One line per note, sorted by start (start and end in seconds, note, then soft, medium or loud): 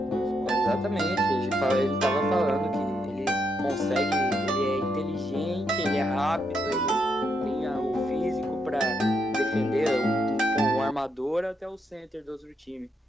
0.00 0.45 C4 medium
0.00 0.11 F#4 medium
0.11 0.64 D2 medium
0.11 0.62 F#4 medium
0.46 0.62 C4 medium
0.46 0.97 A5 medium
0.65 1.17 G2 medium
0.65 1.50 F4 medium
0.98 1.69 D4 medium
0.98 1.17 F5 medium
1.17 1.69 G2 medium
1.17 1.49 A5 medium
1.51 2.76 F4 medium
1.51 1.69 F5 medium
1.69 2.21 G2 medium
1.69 2.22 D4 medium
1.69 2.01 D5 medium
2.01 3.02 A3 medium
2.01 3.03 F4 medium
2.21 2.72 G2 medium
2.21 2.54 D4 medium
2.55 2.73 D4 medium
2.73 3.26 G2 medium
2.73 3.08 D4 medium
3.08 3.59 D4 medium
3.27 3.79 G2 medium
3.27 3.93 G5 loud
3.59 3.70 D4 medium
3.70 4.29 F4 medium
3.79 4.29 G2 medium
3.79 4.63 D4 medium
3.96 4.11 F5 medium
4.12 4.28 G5 medium
4.30 4.79 G2 medium
4.30 4.80 F4 medium
4.30 4.47 F5 medium
4.48 4.98 D5 medium
4.64 5.14 D4 medium
4.81 5.33 G2 medium
4.81 5.66 F4 medium
5.14 5.84 D4 medium
5.34 5.83 G2 medium
5.67 6.87 F4 medium
5.67 5.85 E5 medium
5.84 6.36 G2 medium
5.84 6.87 D4 medium
5.84 6.53 G5 medium
6.37 6.69 F2 medium
6.55 6.71 E5 medium
6.70 6.88 E2 medium
6.70 6.88 B4 medium
6.88 7.40 D2 medium
6.88 7.74 F#4 medium
6.88 7.21 A4 loud
7.22 7.93 C4 medium
7.41 7.92 D2 medium
7.75 8.96 F#4 medium
7.93 8.46 D2 medium
7.93 8.96 C4 medium
8.46 8.79 F#2 medium
8.79 8.98 G2 medium
8.79 8.98 A5 medium
9.00 9.51 A2 medium
9.00 9.86 G4 medium
9.00 9.31 G5 medium
9.34 10.03 C#4 medium
9.34 9.83 G5 medium
9.53 10.02 A2 medium
9.86 10.56 G4 medium
9.86 10.35 F5 medium
10.03 10.55 A2 medium
10.03 10.88 C#4 medium
10.39 10.56 G5 medium
10.56 10.91 A2 medium
10.56 10.91 G4 medium
10.56 10.91 A5 medium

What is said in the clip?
Coisa, quatro, Exatamente. Ele, fala, ele tava falando que ele consegue, ele é inteligente, ele é rápido, ele tem a, o físico para defender o, o armador até o center do outro time.